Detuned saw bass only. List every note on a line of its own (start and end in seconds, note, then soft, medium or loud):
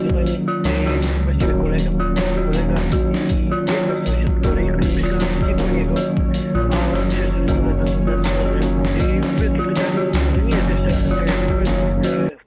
0.65 1.37 C#2 medium
1.41 2.89 D#1 medium
4.07 4.25 A#1 medium
4.44 5.93 D#1 loud
6.54 6.88 A#1 medium
6.92 7.45 F#1 medium
7.48 8.97 F#1 medium
10.13 10.32 C#2 medium
10.51 12.00 F#1 loud